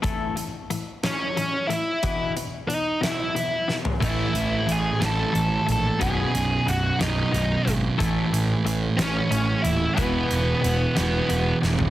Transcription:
<<
  \new Staff \with { instrumentName = "Lead electric guitar" } { \time 6/8 \key a \lydian \tempo 4. = 60 r4. cis'4 e'8~ | e'8 r8 dis'8 e'4 r8 | e'4 gis'8 a'4 a'8 | gis'4 fis'8 dis'4 r8 |
r4. cis'4 e'8 | b2~ b8 r8 | }
  \new Staff \with { instrumentName = "Distorted electric guitar" } { \clef bass \time 6/8 \key a \lydian r2. | r2. | <a, e a>4. <a, e a>4. | <b,, fis, b,>4. <b,, fis, b,>4. |
<a, e a>4. <a, e a>4. | <e, b, e>4. <e, b, e>4. | }
  \new Staff \with { instrumentName = "Clean electric guitar" } { \clef bass \time 6/8 \key a \lydian <a, e a>8 <a, e>8 <a, e>8 <a, e>8 <a, e>8 <a, e>8 | <e, b, e>8 <e, b,>8 <e, b,>8 <e, b,>8 <e, b,>8 <e, b,>8 | <a, e a>8 <a, e>8 <a, e>8 <a, e>8 <a, e>8 <a, e>8 | <b,, fis, b,>8 <b,, fis,>8 <b,, fis,>8 <b,, fis,>8 <b,, fis,>8 <b,, fis,>8 |
<a, e a>8 <a, e>8 <a, e>8 <a, e>8 <a, e>8 <a, e>8 | <e, b, e>8 <e, b,>8 <e, b,>8 <e, b,>8 <e, b,>8 <e, b,>8 | }
  \new Staff \with { instrumentName = "Picked electric bass" } { \clef bass \time 6/8 \key a \lydian r2. | r2. | a,,8 a,,8 a,,8 a,,8 a,,8 ais,,8 | b,,,8 b,,,8 b,,,8 b,,,8 b,,,8 gis,,8 |
a,,8 a,,8 a,,8 a,,8 a,,8 dis,,8 | e,,8 e,,8 e,,8 e,,8 e,,8 eis,,8 | }
  \new DrumStaff \with { instrumentName = "Drums" } \drummode { \time 6/8 <hh bd>8 hh8 hh8 <hh sn>8 hh8 hh8 | <hh bd>8 hh8 hh8 <hh sn>8 hh8 sn16 tomfh16 | <cymc hh bd>8 hh8 hh8 <hh sn>8 hh8 hh8 | <hh bd>8 hh8 hh8 <hh sn>8 hh8 hh8 |
<hh bd>8 hh8 hh8 <hh sn>8 hh8 hh8 | <hh bd>8 hh8 hh8 <hh sn>8 hh8 sn16 tomfh16 | }
>>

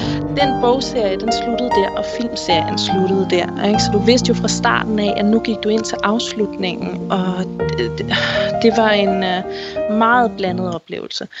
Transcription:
\new Staff \with { instrumentName = "Grand piano" } { \time 9/8 \key ees \major \tempo 4. = 49 << { r8 g''4 f''8 bes''4 aes''8 g''4 | g''4. f''4. r4. | bes'8. d''16 ees''16 f''16 g''16 ees''16 f''4 ees''4. | } \\ { <g,, g,>16 ees16 g16 bes16 ees'16 g'16 bes'16 ees''16 bes'16 ees''16 bes'16 ees'16 aes,16 aes16 f16 c'16 f'16 c'16 | <bes,, bes,>16 bes16 f16 d'16 f'16 d'16 d''16 f'16 d''16 f'16 d''16 f'16 d'16 bes16 f16 bes16 f16 bes16 | ees,8 bes,8 g8 bes8 ees'8 g'8 ees'8 g8 bes,8 | } >> }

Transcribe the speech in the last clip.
den bogserie, den sluttede der, og filmserien sluttede der. Ikke? Så du vidste jo fra starten af, at nu gik du ind til afslutningen, og det, var en uh, meget blandet oplevelse.